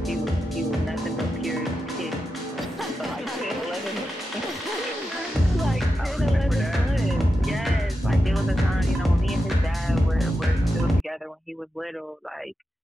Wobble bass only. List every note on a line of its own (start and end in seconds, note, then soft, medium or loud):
0.05 0.16 G1 medium
0.64 0.85 A1 medium
0.87 1.08 A1 loud
1.10 1.42 A1 loud
1.44 1.55 A1 loud
1.67 2.01 A1 medium
2.49 2.70 A1 loud
2.72 2.93 A1 loud
3.18 3.39 A1 loud
3.41 3.73 A1 loud
3.74 3.85 G1 medium
4.10 4.42 A1 loud
4.44 4.65 A1 medium
4.67 4.88 A1 loud
5.36 5.70 A1 loud
6.18 6.39 A1 loud
6.41 6.62 A1 loud
6.87 7.08 A1 medium
7.10 7.42 A1 medium
7.44 7.55 G1 medium
8.03 8.24 A1 loud
8.26 8.47 A1 loud
8.49 8.80 A1 loud
8.82 8.93 A1 loud
9.05 9.39 A1 loud
9.87 10.08 A1 loud
10.11 10.31 A1 loud
10.57 10.78 A1 loud
10.80 11.00 A1 medium